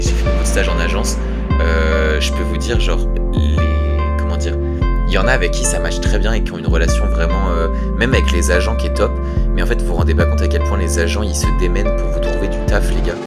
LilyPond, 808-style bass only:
\new Staff \with { instrumentName = "808-style bass" } { \clef bass \time 4/4 \key f \lydian \tempo 4 = 145 a,,8 a,,2. c,8~ | c,2~ c,8 e,,4. | d,8 d,2. f,,8~ | f,,2~ f,,8 f,,4 r8 |
a,,8 a,,2. c,8~ | c,2~ c,8 e,,4. | d,8 d,2. f,,8~ | f,,2~ f,,8 f,,4 r8 | }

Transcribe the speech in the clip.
j'ai fait beaucoup de stages en agence. Euh, je peux vous dire, genre, les. Comment dire Il y en a avec qui ça match très bien et qui ont une relation vraiment. euh, Même avec les agents qui est top. Mais en fait, vous vous rendez pas compte à quel point les agents, ils se démènent pour vous trouver du taf, les gars.